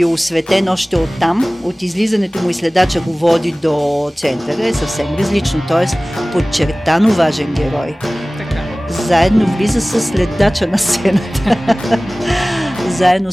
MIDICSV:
0, 0, Header, 1, 5, 480
1, 0, Start_track
1, 0, Key_signature, -1, "minor"
1, 0, Tempo, 472813
1, 965, Time_signature, 4, 2, 24, 8
1, 13313, End_track
2, 0, Start_track
2, 0, Title_t, "Electric slide guitar"
2, 0, Program_c, 0, 29
2, 4821, Note_on_c, 0, 74, 86
2, 5033, Note_off_c, 0, 74, 0
2, 5046, Note_on_c, 0, 74, 85
2, 5495, Note_off_c, 0, 74, 0
2, 5499, Note_on_c, 0, 77, 88
2, 5727, Note_off_c, 0, 77, 0
2, 5777, Note_on_c, 0, 79, 107
2, 6006, Note_on_c, 0, 77, 94
2, 6010, Note_off_c, 0, 79, 0
2, 6230, Note_off_c, 0, 77, 0
2, 6242, Note_on_c, 0, 77, 99
2, 6462, Note_on_c, 0, 74, 82
2, 6483, Note_off_c, 0, 77, 0
2, 6685, Note_off_c, 0, 74, 0
2, 6697, Note_on_c, 0, 74, 89
2, 6950, Note_off_c, 0, 74, 0
2, 6962, Note_on_c, 0, 77, 87
2, 7582, Note_off_c, 0, 77, 0
2, 7582, Note_on_c, 0, 76, 87
2, 7876, Note_off_c, 0, 76, 0
2, 8605, Note_on_c, 0, 74, 91
2, 8819, Note_off_c, 0, 74, 0
2, 8832, Note_on_c, 0, 74, 88
2, 9324, Note_on_c, 0, 77, 94
2, 9348, Note_off_c, 0, 74, 0
2, 9538, Note_off_c, 0, 77, 0
2, 9542, Note_on_c, 0, 79, 107
2, 10274, Note_on_c, 0, 74, 85
2, 10313, Note_off_c, 0, 79, 0
2, 11941, Note_off_c, 0, 74, 0
2, 12459, Note_on_c, 0, 76, 90
2, 12807, Note_off_c, 0, 76, 0
2, 12823, Note_on_c, 0, 76, 101
2, 13195, Note_off_c, 0, 76, 0
2, 13199, Note_on_c, 0, 74, 81
2, 13313, Note_off_c, 0, 74, 0
2, 13313, End_track
3, 0, Start_track
3, 0, Title_t, "Distorted electric guitar"
3, 0, Program_c, 1, 30
3, 973, Note_on_c, 1, 48, 94
3, 979, Note_on_c, 1, 55, 98
3, 983, Note_on_c, 1, 60, 93
3, 1161, Note_off_c, 1, 48, 0
3, 1164, Note_off_c, 1, 55, 0
3, 1165, Note_off_c, 1, 60, 0
3, 2854, Note_on_c, 1, 48, 89
3, 2868, Note_on_c, 1, 55, 88
3, 2875, Note_on_c, 1, 60, 90
3, 3057, Note_off_c, 1, 48, 0
3, 3064, Note_off_c, 1, 55, 0
3, 3068, Note_off_c, 1, 60, 0
3, 4803, Note_on_c, 1, 38, 97
3, 4807, Note_on_c, 1, 50, 97
3, 5008, Note_off_c, 1, 38, 0
3, 5020, Note_on_c, 1, 38, 68
3, 5032, Note_off_c, 1, 50, 0
3, 5217, Note_off_c, 1, 38, 0
3, 5270, Note_on_c, 1, 38, 80
3, 5462, Note_off_c, 1, 38, 0
3, 5507, Note_on_c, 1, 48, 89
3, 5508, Note_on_c, 1, 60, 104
3, 5981, Note_off_c, 1, 48, 0
3, 5981, Note_off_c, 1, 60, 0
3, 5988, Note_on_c, 1, 38, 84
3, 5989, Note_on_c, 1, 50, 87
3, 6461, Note_off_c, 1, 38, 0
3, 6462, Note_off_c, 1, 50, 0
3, 6474, Note_on_c, 1, 43, 90
3, 6487, Note_on_c, 1, 55, 92
3, 6704, Note_off_c, 1, 43, 0
3, 6711, Note_off_c, 1, 55, 0
3, 6722, Note_on_c, 1, 38, 75
3, 6908, Note_off_c, 1, 38, 0
3, 7167, Note_on_c, 1, 41, 108
3, 7183, Note_on_c, 1, 53, 97
3, 7651, Note_off_c, 1, 41, 0
3, 7657, Note_on_c, 1, 48, 98
3, 7659, Note_off_c, 1, 53, 0
3, 7677, Note_on_c, 1, 60, 103
3, 7896, Note_off_c, 1, 48, 0
3, 7906, Note_off_c, 1, 60, 0
3, 8143, Note_on_c, 1, 38, 95
3, 8145, Note_on_c, 1, 50, 104
3, 8600, Note_off_c, 1, 38, 0
3, 8612, Note_on_c, 1, 38, 100
3, 8619, Note_off_c, 1, 50, 0
3, 8631, Note_on_c, 1, 50, 111
3, 8855, Note_off_c, 1, 38, 0
3, 8864, Note_off_c, 1, 50, 0
3, 8868, Note_on_c, 1, 38, 72
3, 9062, Note_off_c, 1, 38, 0
3, 9105, Note_on_c, 1, 38, 79
3, 9301, Note_off_c, 1, 38, 0
3, 9337, Note_on_c, 1, 48, 101
3, 9354, Note_on_c, 1, 60, 112
3, 9815, Note_off_c, 1, 48, 0
3, 9819, Note_on_c, 1, 38, 85
3, 9828, Note_off_c, 1, 60, 0
3, 9833, Note_on_c, 1, 50, 101
3, 10301, Note_off_c, 1, 38, 0
3, 10308, Note_off_c, 1, 50, 0
3, 10312, Note_on_c, 1, 43, 88
3, 10320, Note_on_c, 1, 55, 95
3, 10534, Note_off_c, 1, 43, 0
3, 10538, Note_on_c, 1, 38, 73
3, 10552, Note_off_c, 1, 55, 0
3, 10741, Note_off_c, 1, 38, 0
3, 11011, Note_on_c, 1, 41, 106
3, 11026, Note_on_c, 1, 53, 109
3, 11500, Note_off_c, 1, 41, 0
3, 11504, Note_on_c, 1, 48, 98
3, 11506, Note_off_c, 1, 53, 0
3, 11510, Note_on_c, 1, 60, 116
3, 11986, Note_off_c, 1, 48, 0
3, 11990, Note_off_c, 1, 60, 0
3, 11990, Note_on_c, 1, 45, 97
3, 12004, Note_on_c, 1, 57, 102
3, 12226, Note_off_c, 1, 45, 0
3, 12230, Note_off_c, 1, 57, 0
3, 12230, Note_on_c, 1, 43, 91
3, 12234, Note_on_c, 1, 55, 98
3, 12449, Note_off_c, 1, 43, 0
3, 12453, Note_on_c, 1, 48, 93
3, 12462, Note_off_c, 1, 55, 0
3, 12474, Note_on_c, 1, 55, 112
3, 12497, Note_on_c, 1, 60, 104
3, 12945, Note_off_c, 1, 48, 0
3, 12949, Note_on_c, 1, 48, 76
3, 12967, Note_off_c, 1, 55, 0
3, 12971, Note_on_c, 1, 55, 83
3, 12988, Note_off_c, 1, 60, 0
3, 12992, Note_on_c, 1, 60, 93
3, 13183, Note_off_c, 1, 60, 0
3, 13196, Note_on_c, 1, 60, 70
3, 13221, Note_off_c, 1, 55, 0
3, 13233, Note_on_c, 1, 55, 65
3, 13313, Note_off_c, 1, 48, 0
3, 13313, Note_off_c, 1, 55, 0
3, 13313, Note_off_c, 1, 60, 0
3, 13313, End_track
4, 0, Start_track
4, 0, Title_t, "Muted distorted electric guitar strokes"
4, 7909, Note_on_c, 9, 29, 54
4, 8010, Note_off_c, 9, 29, 0
4, 13313, End_track
5, 0, Start_track
5, 0, Title_t, "Drums"
5, 22, Note_on_c, 9, 46, 61
5, 124, Note_off_c, 9, 46, 0
5, 481, Note_on_c, 9, 39, 100
5, 488, Note_on_c, 9, 46, 58
5, 493, Note_on_c, 9, 38, 106
5, 582, Note_off_c, 9, 39, 0
5, 589, Note_off_c, 9, 46, 0
5, 595, Note_off_c, 9, 38, 0
5, 964, Note_on_c, 9, 46, 53
5, 971, Note_on_c, 9, 36, 104
5, 1066, Note_off_c, 9, 46, 0
5, 1073, Note_off_c, 9, 36, 0
5, 1428, Note_on_c, 9, 39, 103
5, 1441, Note_on_c, 9, 46, 60
5, 1446, Note_on_c, 9, 38, 115
5, 1529, Note_off_c, 9, 39, 0
5, 1542, Note_off_c, 9, 46, 0
5, 1547, Note_off_c, 9, 38, 0
5, 1921, Note_on_c, 9, 46, 53
5, 2023, Note_off_c, 9, 46, 0
5, 2378, Note_on_c, 9, 39, 96
5, 2393, Note_on_c, 9, 46, 56
5, 2398, Note_on_c, 9, 38, 116
5, 2480, Note_off_c, 9, 39, 0
5, 2495, Note_off_c, 9, 46, 0
5, 2500, Note_off_c, 9, 38, 0
5, 2863, Note_on_c, 9, 46, 56
5, 2879, Note_on_c, 9, 36, 107
5, 2965, Note_off_c, 9, 46, 0
5, 2981, Note_off_c, 9, 36, 0
5, 3346, Note_on_c, 9, 46, 60
5, 3351, Note_on_c, 9, 38, 111
5, 3352, Note_on_c, 9, 39, 95
5, 3448, Note_off_c, 9, 46, 0
5, 3453, Note_off_c, 9, 38, 0
5, 3454, Note_off_c, 9, 39, 0
5, 3582, Note_on_c, 9, 39, 66
5, 3683, Note_off_c, 9, 39, 0
5, 3717, Note_on_c, 9, 38, 31
5, 3818, Note_off_c, 9, 38, 0
5, 3841, Note_on_c, 9, 46, 60
5, 3942, Note_off_c, 9, 46, 0
5, 4301, Note_on_c, 9, 39, 98
5, 4327, Note_on_c, 9, 38, 64
5, 4402, Note_off_c, 9, 39, 0
5, 4429, Note_off_c, 9, 38, 0
5, 4452, Note_on_c, 9, 38, 65
5, 4554, Note_off_c, 9, 38, 0
5, 4568, Note_on_c, 9, 38, 87
5, 4670, Note_off_c, 9, 38, 0
5, 4695, Note_on_c, 9, 38, 84
5, 4797, Note_off_c, 9, 38, 0
5, 4813, Note_on_c, 9, 36, 100
5, 4815, Note_on_c, 9, 49, 114
5, 4815, Note_on_c, 9, 57, 54
5, 4915, Note_off_c, 9, 36, 0
5, 4917, Note_off_c, 9, 49, 0
5, 4917, Note_off_c, 9, 57, 0
5, 5268, Note_on_c, 9, 39, 92
5, 5300, Note_on_c, 9, 57, 60
5, 5305, Note_on_c, 9, 38, 114
5, 5370, Note_off_c, 9, 39, 0
5, 5402, Note_off_c, 9, 57, 0
5, 5407, Note_off_c, 9, 38, 0
5, 5537, Note_on_c, 9, 36, 101
5, 5638, Note_off_c, 9, 36, 0
5, 5786, Note_on_c, 9, 57, 60
5, 5888, Note_off_c, 9, 57, 0
5, 6015, Note_on_c, 9, 36, 110
5, 6117, Note_off_c, 9, 36, 0
5, 6235, Note_on_c, 9, 39, 99
5, 6253, Note_on_c, 9, 57, 62
5, 6259, Note_on_c, 9, 38, 118
5, 6337, Note_off_c, 9, 39, 0
5, 6355, Note_off_c, 9, 57, 0
5, 6360, Note_off_c, 9, 38, 0
5, 6496, Note_on_c, 9, 36, 103
5, 6597, Note_off_c, 9, 36, 0
5, 6623, Note_on_c, 9, 38, 33
5, 6721, Note_on_c, 9, 57, 59
5, 6725, Note_off_c, 9, 38, 0
5, 6728, Note_on_c, 9, 36, 89
5, 6822, Note_off_c, 9, 57, 0
5, 6830, Note_off_c, 9, 36, 0
5, 7178, Note_on_c, 9, 39, 107
5, 7196, Note_on_c, 9, 57, 62
5, 7202, Note_on_c, 9, 38, 118
5, 7280, Note_off_c, 9, 39, 0
5, 7298, Note_off_c, 9, 57, 0
5, 7303, Note_off_c, 9, 38, 0
5, 7667, Note_on_c, 9, 57, 66
5, 7680, Note_on_c, 9, 36, 103
5, 7768, Note_off_c, 9, 57, 0
5, 7781, Note_off_c, 9, 36, 0
5, 8137, Note_on_c, 9, 39, 106
5, 8153, Note_on_c, 9, 57, 61
5, 8158, Note_on_c, 9, 38, 111
5, 8239, Note_off_c, 9, 39, 0
5, 8254, Note_off_c, 9, 57, 0
5, 8259, Note_off_c, 9, 38, 0
5, 8640, Note_on_c, 9, 36, 106
5, 8644, Note_on_c, 9, 57, 60
5, 8742, Note_off_c, 9, 36, 0
5, 8745, Note_off_c, 9, 57, 0
5, 9005, Note_on_c, 9, 38, 34
5, 9095, Note_on_c, 9, 39, 105
5, 9106, Note_off_c, 9, 38, 0
5, 9115, Note_on_c, 9, 57, 57
5, 9120, Note_on_c, 9, 38, 114
5, 9197, Note_off_c, 9, 39, 0
5, 9217, Note_off_c, 9, 57, 0
5, 9222, Note_off_c, 9, 38, 0
5, 9363, Note_on_c, 9, 36, 106
5, 9464, Note_off_c, 9, 36, 0
5, 9616, Note_on_c, 9, 57, 57
5, 9717, Note_off_c, 9, 57, 0
5, 9838, Note_on_c, 9, 36, 106
5, 9940, Note_off_c, 9, 36, 0
5, 10056, Note_on_c, 9, 39, 100
5, 10076, Note_on_c, 9, 57, 60
5, 10081, Note_on_c, 9, 38, 109
5, 10157, Note_off_c, 9, 39, 0
5, 10177, Note_off_c, 9, 57, 0
5, 10182, Note_off_c, 9, 38, 0
5, 10322, Note_on_c, 9, 36, 103
5, 10423, Note_off_c, 9, 36, 0
5, 10456, Note_on_c, 9, 38, 32
5, 10557, Note_off_c, 9, 38, 0
5, 10563, Note_on_c, 9, 36, 94
5, 10568, Note_on_c, 9, 57, 58
5, 10664, Note_off_c, 9, 36, 0
5, 10669, Note_off_c, 9, 57, 0
5, 10936, Note_on_c, 9, 38, 35
5, 11031, Note_on_c, 9, 39, 100
5, 11038, Note_off_c, 9, 38, 0
5, 11047, Note_on_c, 9, 57, 68
5, 11052, Note_on_c, 9, 38, 117
5, 11133, Note_off_c, 9, 39, 0
5, 11148, Note_off_c, 9, 57, 0
5, 11153, Note_off_c, 9, 38, 0
5, 11525, Note_on_c, 9, 36, 106
5, 11526, Note_on_c, 9, 57, 64
5, 11626, Note_off_c, 9, 36, 0
5, 11628, Note_off_c, 9, 57, 0
5, 11975, Note_on_c, 9, 39, 97
5, 12012, Note_on_c, 9, 57, 62
5, 12017, Note_on_c, 9, 38, 114
5, 12077, Note_off_c, 9, 39, 0
5, 12113, Note_off_c, 9, 57, 0
5, 12119, Note_off_c, 9, 38, 0
5, 12265, Note_on_c, 9, 38, 64
5, 12366, Note_off_c, 9, 38, 0
5, 12381, Note_on_c, 9, 38, 83
5, 12482, Note_off_c, 9, 38, 0
5, 12489, Note_on_c, 9, 36, 117
5, 12492, Note_on_c, 9, 49, 115
5, 12492, Note_on_c, 9, 57, 62
5, 12590, Note_off_c, 9, 36, 0
5, 12594, Note_off_c, 9, 49, 0
5, 12594, Note_off_c, 9, 57, 0
5, 12950, Note_on_c, 9, 39, 96
5, 12974, Note_on_c, 9, 57, 66
5, 12979, Note_on_c, 9, 38, 119
5, 13051, Note_off_c, 9, 39, 0
5, 13076, Note_off_c, 9, 57, 0
5, 13081, Note_off_c, 9, 38, 0
5, 13313, End_track
0, 0, End_of_file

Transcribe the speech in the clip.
е осветен още от там, от излизането му и следача го води до центъра, е съвсем различно. Тоест, подчертано важен герой. Така. Заедно влиза с следача на сцената. Заедно